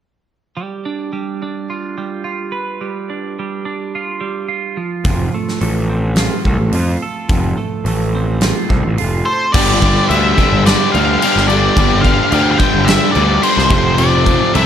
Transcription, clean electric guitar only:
0.57 G3
0.85 D4
1.13 G3
1.42 D4
1.70 F4
1.98 G3
2.24 F4
2.52 B4
2.81 G3
3.10 D4
3.39 G3
3.65 D4
3.95 F4
4.21 G3
4.48 F4
4.77 F3
5.06 F3
5.34 A3
5.61 A3
5.90 C4
6.18 F4
6.46 A3
6.75 F4
7.02 A4
7.30 F3
7.58 A3
7.87 A3
8.15 C4
8.43 F4
8.69 A3
8.98 F4
9.26 A4

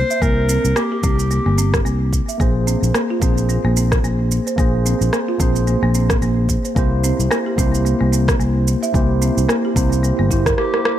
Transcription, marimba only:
0.10 E5
0.22 A#3
0.49 C4
0.77 A#3
0.92 G4
1.04 C4
1.31 A#3
1.46 A#3
1.58 C4
1.85 A#3
2.29 E5
2.40 A#3
2.67 C4
2.94 A#3
3.10 F4
3.22 C4
3.49 A#3
3.65 A#3
3.77 C4
4.04 A#3
4.47 C5
4.58 A#3
4.86 C4
5.13 A#3
5.28 F4
5.40 C4
5.67 A#3
5.83 A#3
5.95 C4
6.22 A#3
6.65 C5
6.76 A#3
7.04 C4
7.31 A#3
7.46 G4
7.58 C4
7.85 A#3
8.01 A#3
8.12 C4
8.40 A#3
8.83 E5
8.94 A#3
9.22 C4
9.49 A#3
9.65 G4
9.76 C4
10.03 A#3
10.19 A#3
10.31 E4
10.47 A#4

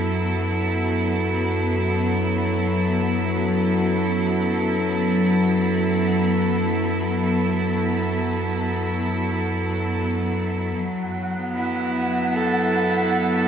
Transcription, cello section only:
Already playing: F#3 B3 E4 A4
10.78 F#3
11.38 B3
11.56 E4
12.32 A4

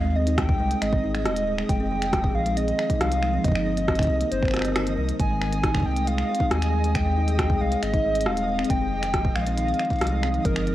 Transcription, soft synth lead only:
Already playing: F5
0.16 D#5
0.38 G5
0.81 D#5
1.25 D#5
1.69 G5
2.35 F5
2.57 D#5
3.00 F5
3.44 D#5
4.32 C5
5.20 G#5
5.85 G5
6.07 F5
6.51 G#5
6.95 G5
7.61 F5
7.83 D#5
8.26 F5
8.70 G5
9.36 F5
10.45 A#4

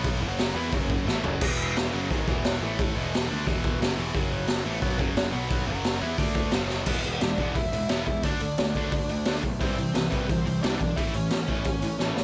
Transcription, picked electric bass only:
Already playing: B1
0.21 F#1
0.55 E2
0.73 F#1
1.07 A1
1.24 F#1
1.42 E1
1.94 F#1
2.12 G#1
2.28 E1
2.61 A1
2.97 E1
3.32 D2
3.47 E1
3.81 F#1
3.98 E1
4.15 F#1
4.66 A1
4.82 B1
5.00 F#1
5.33 B1
5.69 F#1
6.02 E2
6.19 D2
6.53 F#1
6.87 E1
7.04 E1
7.21 E1
7.39 E1
7.57 E1
7.72 E1
7.90 E1
8.07 E2
8.24 D2
8.41 D2
8.59 D2
8.76 D2
8.93 D2
9.11 D2
9.28 D2
9.44 B1
9.61 C2
9.79 C2
9.96 C2
10.13 C2
10.30 C2
10.47 C2
10.63 C2
10.81 B1
10.98 A1
11.15 A1
11.32 A1
11.49 A1
11.66 A1
11.81 A1
11.99 A1
12.16 A1

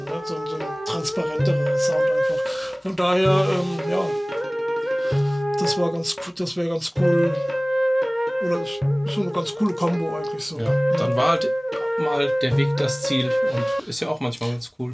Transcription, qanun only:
Already playing: G4 D#5
0.09 A4
0.55 A4
0.61 G4
1.40 C5
3.26 G#4
3.79 G#4
3.86 G#4
3.93 G#4
4.00 G#4
4.09 G#4
4.16 G#4
4.29 A#4
4.44 A#4
4.52 A#4
4.59 A#4
4.68 A#4
4.76 A#4
4.83 A#4
4.91 A#4
4.98 A#4
5.05 G4
5.11 G#4
6.96 C5
7.04 C5
7.12 C5
7.19 C5
7.26 C5
7.34 C5
7.48 C5
8.02 A#4
8.27 C5
8.54 G#4
9.93 G#4
10.66 C5
10.93 C#5
11.20 C5
11.72 A#4
12.51 A#4
12.77 C5
13.04 C#5
13.31 C5
13.56 C#5

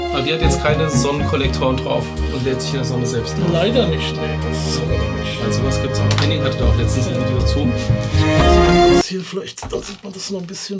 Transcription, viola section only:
0.18 G#4
0.69 C#5
1.18 C#5
1.44 G4
1.69 G4
1.93 G4
2.19 G4
2.44 G4
2.68 G4
2.92 G4
3.18 G4
3.41 G4
3.67 G4
3.91 G4
4.15 G4
4.40 G4
4.64 G4
4.88 G#4
5.13 G#4
5.38 G#4
5.63 G#4
5.88 G#4
6.13 G#4
6.38 G#4
6.63 G#4
6.88 G#4
7.14 G#4
7.39 G#4
7.64 G#4
7.88 G#4
8.14 G#4
8.39 G#4 D#5
8.90 D#4 C#5

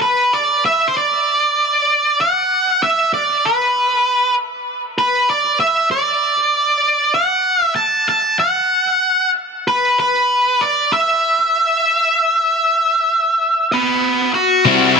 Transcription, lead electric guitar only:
0.02 B4
0.33 D5
0.66 E5
0.88 C5
0.97 D5
2.21 F#5
2.83 E5
3.14 D5
3.45 B4
4.98 B4
5.30 D5
5.60 E5
5.91 D5
7.14 F#5
7.76 A5
8.09 A5
8.39 F#5
9.68 B4
10.00 B4
10.61 D5
10.93 E5
13.72 F#4 D#5
14.34 F#4 F#5
14.95 E4 E5

